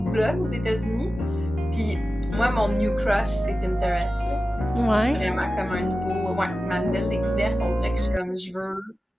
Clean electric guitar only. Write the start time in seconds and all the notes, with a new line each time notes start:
Already playing: C#4 F4 A#4
0.06 A#2
0.44 G#3
0.83 C#4
1.19 D#3
1.58 F4
1.95 C#4
2.32 G#3
2.70 C4
3.08 F4
3.44 C4
3.82 G#4
4.01 A#4
4.20 F4
4.58 C3
4.96 A#3
5.33 D#4
5.70 F3
6.10 F#4
6.48 D#4
6.86 A#2
7.23 G#3
7.60 F4
7.98 G#3